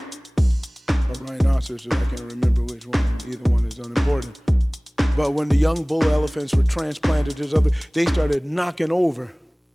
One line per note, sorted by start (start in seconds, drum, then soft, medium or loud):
0.12 closed hi-hat loud
0.12 cabasa medium
0.25 closed hi-hat medium
0.25 cabasa soft
0.38 kick loud
0.38 closed hi-hat medium
0.38 crash medium
0.38 cabasa soft
0.51 closed hi-hat soft
0.51 cabasa soft
0.63 closed hi-hat loud
0.63 cabasa medium
0.76 closed hi-hat medium
0.76 cabasa soft
0.89 kick loud
0.89 snare loud
0.89 clap loud
0.89 closed hi-hat medium
0.89 cabasa soft
1.02 closed hi-hat soft
1.02 cabasa soft
1.15 closed hi-hat loud
1.15 cabasa medium
1.27 closed hi-hat medium
1.27 cabasa soft
1.40 kick loud
1.40 closed hi-hat medium
1.40 cabasa soft
1.53 closed hi-hat soft
1.53 cabasa soft
1.66 closed hi-hat loud
1.66 cabasa medium
1.79 closed hi-hat medium
1.79 cabasa soft
1.91 kick loud
1.91 snare loud
1.91 clap medium
1.91 closed hi-hat medium
1.91 cabasa soft
2.04 closed hi-hat soft
2.04 cabasa soft
2.17 closed hi-hat loud
2.17 cabasa medium
2.30 closed hi-hat medium
2.30 cabasa soft
2.43 kick loud
2.43 closed hi-hat medium
2.43 cabasa soft
2.56 closed hi-hat soft
2.56 cabasa soft
2.69 closed hi-hat loud
2.69 cabasa medium
2.81 closed hi-hat medium
2.81 cabasa soft
2.94 kick loud
2.94 snare loud
2.94 clap medium
2.94 closed hi-hat medium
2.94 cabasa soft
3.07 closed hi-hat soft
3.07 cabasa soft
3.20 closed hi-hat medium
3.20 cabasa medium
3.32 closed hi-hat medium
3.32 cabasa soft
3.45 kick loud
3.45 closed hi-hat medium
3.45 cabasa soft
3.58 closed hi-hat soft
3.58 cabasa soft
3.71 closed hi-hat loud
3.71 cabasa medium
3.84 closed hi-hat medium
3.84 cabasa soft
3.97 kick loud
3.97 snare loud
3.97 clap loud
3.97 closed hi-hat medium
3.97 cabasa soft
4.09 closed hi-hat soft
4.09 cabasa soft
4.22 closed hi-hat loud
4.22 cabasa medium
4.35 closed hi-hat medium
4.35 cabasa soft
4.48 kick loud
4.48 closed hi-hat medium
4.48 cabasa soft
4.61 closed hi-hat soft
4.61 cabasa soft
4.74 closed hi-hat medium
4.74 cabasa medium
4.86 closed hi-hat medium
4.86 cabasa soft
4.99 kick loud
4.99 snare loud
4.99 clap medium
4.99 closed hi-hat medium
4.99 cabasa soft
5.12 closed hi-hat soft
5.12 cabasa soft
5.25 closed hi-hat medium
5.25 cabasa medium
5.38 closed hi-hat medium
5.38 cabasa soft
5.50 kick loud
5.50 closed hi-hat medium
5.50 cabasa soft
5.63 closed hi-hat soft
5.63 cabasa soft
5.76 closed hi-hat medium
5.76 cabasa medium
5.89 closed hi-hat medium
5.89 cabasa soft
6.02 kick loud
6.02 snare loud
6.02 clap medium
6.02 closed hi-hat medium
6.02 cabasa soft
6.15 closed hi-hat soft
6.15 cabasa soft
6.27 closed hi-hat loud
6.27 cabasa medium
6.40 closed hi-hat medium
6.40 cabasa soft
6.53 kick loud
6.53 closed hi-hat medium
6.53 cabasa soft
6.66 closed hi-hat soft
6.66 cabasa soft
6.79 closed hi-hat medium
6.79 cabasa medium
6.92 closed hi-hat medium
6.92 cabasa soft
7.04 kick loud
7.04 snare loud
7.04 clap medium
7.04 closed hi-hat medium
7.04 cabasa soft
7.17 closed hi-hat soft
7.17 cabasa soft
7.30 closed hi-hat medium
7.30 cabasa medium
7.43 closed hi-hat soft
7.43 cabasa soft
7.56 kick loud
7.56 closed hi-hat medium
7.56 cabasa soft
7.69 closed hi-hat soft
7.69 cabasa soft
7.81 closed hi-hat medium
7.81 cabasa medium
7.94 closed hi-hat medium
7.94 cabasa soft
8.07 kick loud
8.07 snare loud
8.07 clap medium
8.07 closed hi-hat soft
8.07 cabasa soft
8.20 closed hi-hat soft
8.20 cabasa soft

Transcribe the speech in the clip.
or rhinoceroses i can't remember which one either one is unimportant but when the young bull elephants were transplanted to other they started knocking over